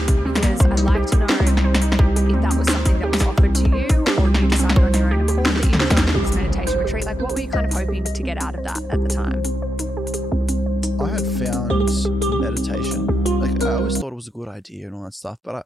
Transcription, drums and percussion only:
0.08 kick, closed hi-hat
0.35 snare, closed hi-hat
0.43 kick, snare, closed hi-hat
0.60 kick
0.77 closed hi-hat
0.88 kick
1.12 kick, closed hi-hat
1.29 snare
1.47 closed hi-hat
1.57 snare
1.74 snare, closed hi-hat
1.82 closed hi-hat
1.92 snare
1.99 kick
2.16 closed hi-hat
2.51 closed hi-hat
2.68 snare
2.85 kick, closed hi-hat
3.13 snare, closed hi-hat
3.20 kick, snare, closed hi-hat
3.38 kick
3.55 closed hi-hat
3.65 kick
3.89 kick, closed hi-hat
4.07 snare
4.34 snare
4.52 snare, closed hi-hat
4.59 closed hi-hat
4.69 snare
4.76 kick
4.94 snare, closed hi-hat
5.28 closed hi-hat
5.45 snare, high tom
5.56 snare
5.63 kick, closed hi-hat
5.73 snare, mid tom
5.80 snare
5.90 snare, closed hi-hat
5.97 kick, snare, closed hi-hat
6.08 snare
6.32 closed hi-hat
6.67 closed hi-hat
7.02 closed hi-hat
7.29 closed hi-hat
7.36 closed hi-hat
7.71 closed hi-hat
7.75 closed hi-hat
7.77 closed hi-hat
8.06 closed hi-hat
8.40 closed hi-hat
8.68 closed hi-hat
8.75 closed hi-hat
9.10 closed hi-hat
9.45 closed hi-hat
9.79 closed hi-hat
10.07 closed hi-hat
10.14 closed hi-hat
10.49 closed hi-hat
10.83 closed hi-hat
11.18 closed hi-hat
11.46 closed hi-hat
11.53 closed hi-hat
11.88 closed hi-hat
12.22 closed hi-hat
12.57 closed hi-hat
12.84 closed hi-hat
12.91 closed hi-hat
13.26 closed hi-hat
13.61 closed hi-hat
13.95 closed hi-hat

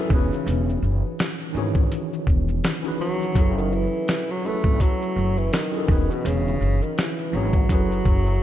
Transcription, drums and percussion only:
0.10 kick, shaker
0.33 shaker
0.48 closed hi-hat, shaker
0.69 shaker
0.83 shaker
1.19 snare, closed hi-hat, shaker
1.40 shaker
1.56 shaker
1.75 kick
1.92 closed hi-hat, shaker
2.13 shaker
2.27 kick, shaker
2.48 shaker
2.64 snare, closed hi-hat, shaker
2.84 shaker
3.01 shaker
3.22 shaker
3.35 kick, closed hi-hat, shaker
3.58 shaker
3.72 shaker
4.08 snare, closed hi-hat, shaker
4.29 shaker
4.45 shaker
4.64 kick
4.80 kick, closed hi-hat, shaker
5.02 shaker
5.18 shaker
5.37 shaker
5.53 snare, closed hi-hat, shaker
5.74 shaker
5.88 kick, shaker
6.11 shaker
6.26 closed hi-hat, shaker
6.47 shaker
6.61 shaker
6.82 shaker
6.98 snare, closed hi-hat, shaker
7.18 shaker
7.34 shaker
7.53 kick
7.69 kick, closed hi-hat, shaker
7.91 shaker
8.05 kick, shaker
8.26 shaker

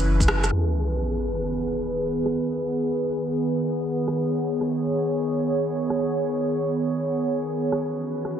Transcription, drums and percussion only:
0.20 kick, shaker
0.28 cross-stick
0.44 cross-stick, shaker
0.96 cross-stick
2.26 cross-stick, shaker
3.63 shaker
4.08 cross-stick, shaker
4.53 shaker
4.61 cross-stick
4.76 shaker
5.67 shaker
5.90 cross-stick, shaker
6.35 shaker
6.81 shaker
7.26 shaker
7.49 shaker
7.72 cross-stick, shaker
8.17 shaker
8.25 cross-stick

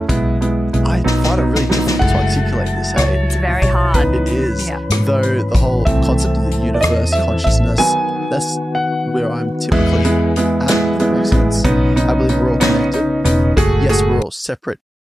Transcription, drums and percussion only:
0.09 kick, closed hi-hat
0.42 closed hi-hat
0.74 closed hi-hat
1.07 snare
1.23 snare
1.55 snare
1.71 snare
1.87 snare
2.02 kick, crash
2.34 closed hi-hat
2.66 closed hi-hat
2.97 cross-stick, closed hi-hat
3.30 closed hi-hat
3.62 kick, closed hi-hat
3.94 kick, closed hi-hat
4.26 closed hi-hat
4.59 closed hi-hat
4.90 cross-stick, closed hi-hat
5.23 closed hi-hat
5.55 kick, closed hi-hat
5.87 kick, closed hi-hat
6.20 closed hi-hat
6.51 closed hi-hat
6.82 cross-stick, closed hi-hat
7.15 closed hi-hat
7.47 kick, closed hi-hat
9.72 kick, crash
10.05 closed hi-hat
10.36 closed hi-hat
10.68 snare, closed hi-hat
11.00 closed hi-hat
11.32 kick, closed hi-hat
11.65 kick, closed hi-hat
11.97 closed hi-hat
12.29 closed hi-hat
12.61 snare, closed hi-hat
12.93 closed hi-hat
13.25 closed hi-hat
13.57 kick, closed hi-hat
13.89 closed hi-hat

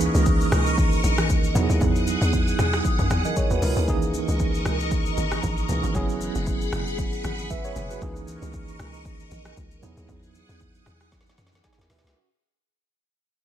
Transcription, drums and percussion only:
0.00 high conga, shaker
0.15 shaker
0.26 kick, shaker
0.41 shaker
0.52 cross-stick, high conga, low conga, shaker
0.66 shaker
0.78 kick, shaker
0.92 shaker
1.04 high conga, shaker
1.18 cross-stick, high conga, shaker
1.30 kick, shaker
1.44 shaker
1.55 high conga, low conga, shaker
1.70 shaker
1.81 kick, low conga, shaker
1.95 shaker
2.07 high conga, shaker
2.22 shaker
2.33 kick, shaker
2.48 shaker
2.59 cross-stick, high conga, low conga, shaker
2.73 cross-stick, shaker
2.85 kick, shaker
2.99 kick, shaker
3.10 cross-stick, high conga, shaker
3.25 high conga, shaker
3.36 kick, shaker
3.50 shaker
3.62 open hi-hat, high conga, low conga, shaker
3.76 shaker
3.88 kick, shaker
4.02 shaker
4.14 high conga, shaker
4.28 shaker
4.39 kick, shaker
4.54 shaker
4.65 cross-stick, high conga, low conga, shaker
4.80 shaker
4.91 kick, shaker
5.06 shaker
5.17 high conga, shaker
5.31 cross-stick, high conga, shaker
5.43 kick, shaker
5.57 shaker
5.69 high conga, low conga, shaker
5.83 shaker
5.95 kick, shaker
6.09 shaker
6.21 high conga, shaker
6.35 shaker
6.47 kick, shaker
6.61 shaker
6.73 cross-stick, high conga, low conga, shaker
6.87 shaker
6.98 kick, shaker
7.13 shaker
7.24 cross-stick, high conga, shaker
7.38 high conga, shaker
7.50 kick, shaker
7.64 shaker
7.76 high conga, low conga, shaker
7.90 shaker
8.02 kick, shaker
8.16 shaker
8.28 high conga, shaker
8.42 shaker
8.53 kick, shaker
8.68 shaker
8.79 cross-stick, high conga, low conga, shaker
8.94 shaker
9.05 kick, shaker
9.19 shaker
9.31 high conga, shaker
9.45 cross-stick, high conga, shaker
9.57 kick, shaker
9.71 shaker
9.83 high conga, low conga, shaker
9.97 shaker
10.09 kick, shaker
10.23 shaker
10.35 high conga, shaker
10.49 shaker
10.60 kick, shaker
10.75 shaker
10.86 cross-stick, high conga, low conga, shaker
11.00 cross-stick, shaker
11.12 kick, snare, shaker
11.21 snare
11.26 snare, shaker
11.38 snare, high conga, shaker
11.47 snare
11.52 snare, high conga, shaker
11.64 kick, snare, shaker
11.73 snare
11.78 snare, shaker
11.90 snare, open hi-hat, high conga, low conga, shaker
11.99 snare
12.04 snare, shaker

